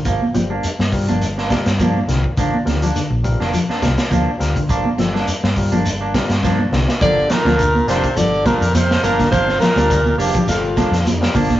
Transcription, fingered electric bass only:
X:1
M:4/4
L:1/16
Q:"Swing 16ths" 1/4=104
K:Gm
V:1 name="Fingered electric bass" clef=bass
G,,, z G,,,2 z G,,2 G,,,4 G,,3 C,, z | G,,, z D,,2 z B,,,2 F,,, z2 C,, z D,, z D,, z | G,,, z G,,,2 z G,,2 G,,,4 G,,3 C,, z | G,,,2 z D,,3 F,,, z G,,,3 F,,3 G,,,2 |
G,,,2 z D,,3 F,,, z G,,,3 F,,3 G,,,2 |]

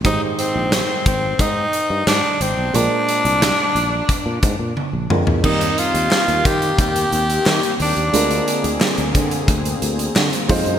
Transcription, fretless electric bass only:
X:1
M:4/4
L:1/16
Q:1/4=89
K:Bbmix
V:1 name="Fretless electric bass" clef=bass
A,,, z2 B,,,2 z A,,,2 A,,2 z G,, A,, z A,,, =B,,, | B,,, z2 C,,2 z B,,,2 z B,, A,, B,, z B,,, F,, =E,, | E,,2 z E,, z E,, E,2 E,,2 E,,2 E, z E,, E,, | D,,2 z D,, z D,, D,2 D,,2 D,,2 D, z F,, _G,, |]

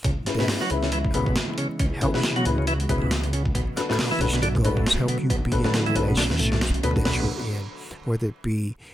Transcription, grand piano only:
X:1
M:4/4
L:1/16
Q:"Swing 16ths" 1/4=137
K:Bdor
V:1 name="Grand piano"
z2 [CEGB] [CEGB]2 z [CEGB] z3 [CEGB] z4 z | z2 [CEGB] [CEGB]2 z [CEGB] z3 [CEGB] z4 z | z2 [DFAB] [DFAB]2 z [DFAB] z3 [DFAB] z4 z | z2 [DFAB] [DFAB]2 z [DFAB] z6 z [DFAB]2 |
[DFAB]2 z12 z2 |]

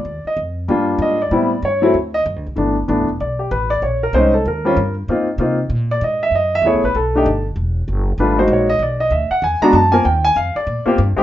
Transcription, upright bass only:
X:1
M:4/4
L:1/8
Q:"Swing" 1/4=192
K:Gphr
V:1 name="Upright bass" clef=bass
E,, z F,,2 G,,2 A,,2 | =A,,2 G,,2 D,,2 (3^F,, D,, C,, | G,,,2 (3=A,,, G,,, =E,,, =B,,,2 A,,,2 | B,,,2 C,,2 E,,2 G,,2 |
A,,2 C,2 B,,2 A,,2 | _G,,2 (3_F,, _D,, =A,,, =B,,,2 =G,,,2 | =E,,,2 ^F,,,2 ^G,,,2 ^A,,,2 | =B,,,2 D,, z =E,, z ^F,,2 |
E,,2 F,, z B,, z G,, z |]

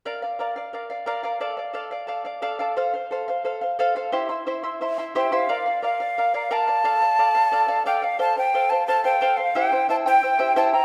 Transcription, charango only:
X:1
M:2/4
L:1/16
Q:1/4=88
K:Bblyd
V:1 name="Charango"
[Bdf] [df] [Bdf] [df] [Bdf] [df] [Bdf] [Bdf] | [Adf] [df] [Adf] [df] [Adf] [df] [Adf] [Adf] | [Acf] [cf] [Acf] [cf] [Acf] [cf] [Acf] [Acf] | [EGcec'] [Eec'] [Ecec'] [Eec'] [Ecec'] [Eec'] [EGcec'] [EGcec'] |
[Bdf] [df] [Bdf] [df] [Bdf] [Bdf] [Bdf] [df] | [Adf] [df] [Adf] [df] [Adf] [Adf] [Adf] [df] | [Acf] [cf] [Acf] [cf] [Acf] [Acf] [Acf] [cf] | [EGceg] [Ecg] [Eceg] [Ecg] [Eceg] [EGceg] [EGceg] [Ecg] |]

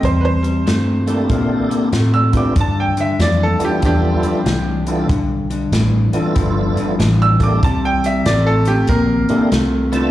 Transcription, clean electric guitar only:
X:1
M:4/4
L:1/8
Q:"Swing" 1/4=95
K:Cmix
V:1 name="Clean electric guitar" clef=bass
[C,G,] [C,G,] [C,A,] [C,A,] [C,B,] [C,B,] [C,A,] [C,A,] | [G,,D,] [G,,D,] [G,,E,] [G,,E,] [G,,F,] [G,,F,] [G,,E,] [G,,E,] | [G,,D,] [G,,D,] [G,,E,] [G,,E,] [G,,F,] [G,,F,] [G,,E,] [G,,E,] | [C,G,] [C,G,] [C,A,] [C,A,] [C,B,] [C,B,] [C,A,] [C,A,] |]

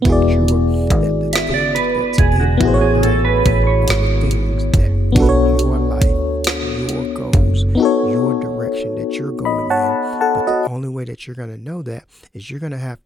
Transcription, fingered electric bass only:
X:1
M:6/8
L:1/8
Q:3/8=47
K:Bdor
V:1 name="Fingered electric bass" clef=bass
E,,,2 G,,,3 E,,, | A,,,2 A,,, G,,,2 F,,, | B,,,2 D,,3 F,,, | z6 |]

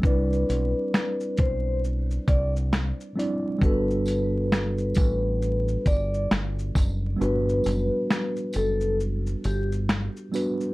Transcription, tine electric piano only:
X:1
M:4/4
L:1/8
Q:"Swing 16ths" 1/4=67
K:G
V:1 name="Tine electric piano"
[G,CDEd]6- [G,CDEd] [G,CDEd] | [G,B,DFA]8 | [G,B,DFB]6- [G,B,DFB] [G,B,DFB] |]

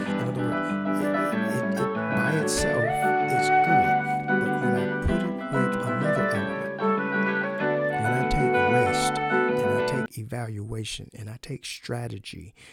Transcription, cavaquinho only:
X:1
M:4/4
L:1/16
Q:1/4=96
K:G
V:1 name="Cavaquinho"
[DGBe] z [DGBe] [GBe]2 [GBe] [DGBe] [GBe] [EA^cg] [Acg] z [Acg]2 [Acg] [EAcg] [Acg] | [DAdf] z [DAdf] [Adf]2 [Adf] [DAdf] [Adf] [DGBf] [GBf] z [GBf]2 [GBf] [DGBf] [GBf] | [GBce] z [GBce] [Bce]2 [Bce] [GBce] [Bce] [GA^cg] [Acg] z [Acg]2 [Acg] [GAcg] [Acg] | [DABf] z [DABf] [ABf]2 [ABf] [DABf] [ABf] [DABf] [ABf] z [ABf]2 [ABf] [DABf] [ABf] |]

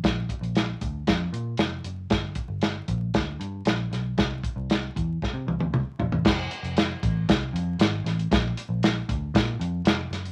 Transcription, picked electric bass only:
X:1
M:4/4
L:1/16
Q:1/4=116
K:F
V:1 name="Picked electric bass" clef=bass
B,,,2 z B,,,3 D,,2 F,,2 B,,2 F,,,2 _G,,,2 | G,,,2 z G,,,3 B,,,2 D,,2 G,,2 B,,,2 =B,,,2 | C,,2 z C,,3 E,,2 z C, C,, D,, C,, z B,,, A,,, | F,,,2 z F,,,3 A,,,2 C,,2 F,,2 _A,,,2 =A,,,2 |
B,,,2 z B,,,3 D,,2 B,,2 F,,2 F,,,2 _G,,,2 |]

